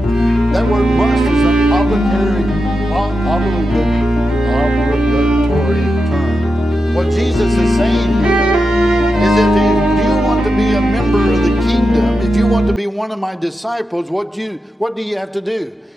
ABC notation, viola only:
X:1
M:3/4
L:1/8
Q:1/4=99
K:Bbmix
V:1 name="Viola"
G F A2 G2 | F2 E2 F E | D F A2 G F | G2 E F G A |
G2 F A B2 | c A G F E2 | G2 F D F2 |]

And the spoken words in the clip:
That word must is an obligatory, obligatory term. What Jesus is saying here is that if you want to be a member of the kingdom, if you want to be one of my disciples, what, you, what do you have to do?